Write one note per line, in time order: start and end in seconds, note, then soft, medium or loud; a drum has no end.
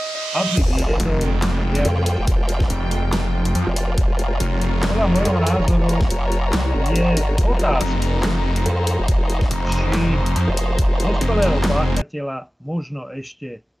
0.00 0.13 D#5 loud
0.00 reverse cymbal medium
0.00 riser medium
0.15 0.34 D#5 loud
0.36 0.56 D#5 loud
0.57 0.98 F1 medium
0.57 7.34 F3 medium
0.57 3.94 F4 medium
0.57 8.75 F4 medium
0.57 3.94 G4 medium
0.57 3.94 G#4 medium
0.57 3.94 C5 medium
0.57 kick loud
0.57 closed hi-hat medium
0.57 crash loud
0.57 sub drop medium
0.72 4.51 G#3 medium
0.79 closed hi-hat medium
1.00 1.83 F1 loud
1.00 closed hi-hat medium
1.17 4.59 G5 medium
1.21 closed hi-hat medium
1.42 snare loud
1.42 clap medium
1.42 closed hi-hat medium
1.75 closed hi-hat medium
1.85 2.16 F2 loud
1.85 closed hi-hat medium
2.06 open hi-hat medium
2.18 2.26 F1 loud
2.27 2.69 F1 loud
2.27 kick loud
2.27 closed hi-hat medium
2.49 closed hi-hat medium
2.60 kick loud
2.60 snare soft
2.70 3.54 F1 loud
2.70 closed hi-hat medium
2.91 closed hi-hat medium
3.13 snare loud
3.13 clap medium
3.13 closed hi-hat medium
3.45 closed hi-hat medium
3.55 3.65 F2 loud
3.55 closed hi-hat medium
3.67 3.96 F1 loud
3.76 open hi-hat medium
3.98 4.39 F1 loud
3.98 7.35 F4 medium
3.98 10.75 A#4 medium
3.98 7.35 C#5 medium
3.98 7.35 F5 medium
3.98 kick loud
3.98 closed hi-hat medium
4.08 7.38 C#5 medium
4.17 12.02 A#5 medium
4.17 closed hi-hat medium
4.40 5.24 F1 loud
4.40 closed hi-hat medium
4.62 closed hi-hat medium
4.83 snare loud
4.83 clap medium
4.83 closed hi-hat medium
5.16 closed hi-hat medium
5.25 5.56 F2 loud
5.25 closed hi-hat medium
5.47 open hi-hat medium
5.58 5.66 F1 medium
5.68 6.09 F1 loud
5.68 kick loud
5.68 closed hi-hat medium
5.89 closed hi-hat medium
6.01 kick loud
6.01 snare soft
6.10 6.51 F1 loud
6.10 closed hi-hat medium
6.32 closed hi-hat soft
6.53 6.73 C2 loud
6.53 snare loud
6.53 clap medium
6.53 closed hi-hat medium
6.74 7.15 G1 loud
6.86 closed hi-hat soft
6.96 closed hi-hat medium
7.17 7.37 G1 medium
7.17 open hi-hat medium
7.38 7.79 F1 medium
7.38 12.02 F3 medium
7.38 12.02 D#4 medium
7.38 12.02 F4 medium
7.38 10.75 G4 medium
7.38 12.02 D#5 medium
7.38 kick loud
7.38 closed hi-hat medium
7.51 12.02 C5 medium
7.59 closed hi-hat soft
7.81 8.64 F1 loud
7.81 closed hi-hat medium
8.02 closed hi-hat soft
8.23 snare loud
8.23 clap medium
8.23 closed hi-hat medium
8.56 closed hi-hat soft
8.66 8.97 F2 loud
8.66 closed hi-hat medium
8.87 open hi-hat medium
8.99 9.07 F1 medium
9.08 9.49 F1 medium
9.08 kick loud
9.08 closed hi-hat medium
9.30 closed hi-hat medium
9.41 kick loud
9.41 snare soft
9.51 10.34 F1 loud
9.51 closed hi-hat medium
9.72 closed hi-hat medium
9.93 snare loud
9.93 clap medium
9.93 closed hi-hat medium
10.26 closed hi-hat soft
10.36 10.46 F2 loud
10.36 closed hi-hat medium
10.48 10.77 F1 loud
10.57 open hi-hat loud
10.79 11.20 F1 loud
10.79 12.02 G#4 medium
10.79 12.02 C5 medium
10.79 kick loud
10.79 closed hi-hat medium
11.00 closed hi-hat medium
11.21 12.02 F1 loud
11.21 closed hi-hat medium
11.29 12.02 G#5 medium
11.42 closed hi-hat medium
11.64 snare loud
11.64 clap medium
11.64 closed hi-hat medium
11.97 closed hi-hat medium